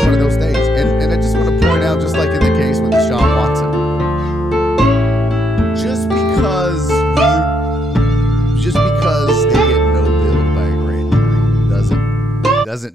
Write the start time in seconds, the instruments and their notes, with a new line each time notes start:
Already playing: resonator guitar played with a steel bar C#5
0.03 upright bass A1, steel-string acoustic guitar A2 C#4 G4
0.54 steel-string acoustic guitar G4, resonator guitar played with a steel bar C5
0.83 steel-string acoustic guitar A3
1.34 steel-string acoustic guitar G4
1.62 upright bass E2, steel-string acoustic guitar E3, resonator guitar played with a steel bar C5
2.14 steel-string acoustic guitar G4, resonator guitar played with a steel bar C#5
2.41 upright bass E2, steel-string acoustic guitar A3, resonator guitar played with a steel bar C5
2.92 steel-string acoustic guitar G4, resonator guitar played with a steel bar E5
3.18 upright bass D2, steel-string acoustic guitar D3 C4 F4 A4, resonator guitar played with a steel bar D5
3.73 steel-string acoustic guitar F4
4.00 steel-string acoustic guitar F3
4.27 resonator guitar played with a steel bar C5
4.51 steel-string acoustic guitar A4
4.78 upright bass A1, steel-string acoustic guitar A2 C#4 E4 G4, resonator guitar played with a steel bar C#5
5.31 steel-string acoustic guitar E4
5.58 upright bass E2, steel-string acoustic guitar A3
6.10 steel-string acoustic guitar G4
6.37 upright bass D2, steel-string acoustic guitar D3 C4
6.89 steel-string acoustic guitar A4
7.16 steel-string acoustic guitar D3, resonator guitar played with a steel bar F5
7.95 upright bass A1, steel-string acoustic guitar D3
8.75 upright bass A1, steel-string acoustic guitar D3, resonator guitar played with a steel bar D5
9.02 resonator guitar played with a steel bar D5
9.27 steel-string acoustic guitar F4, resonator guitar played with a steel bar A4
9.54 upright bass D2, steel-string acoustic guitar D3 C4, resonator guitar played with a steel bar A4
10.05 steel-string acoustic guitar F4
10.32 steel-string acoustic guitar D3
11.12 upright bass A1, steel-string acoustic guitar D3
11.91 upright bass A1, steel-string acoustic guitar D3
12.43 steel-string acoustic guitar F4, resonator guitar played with a steel bar D5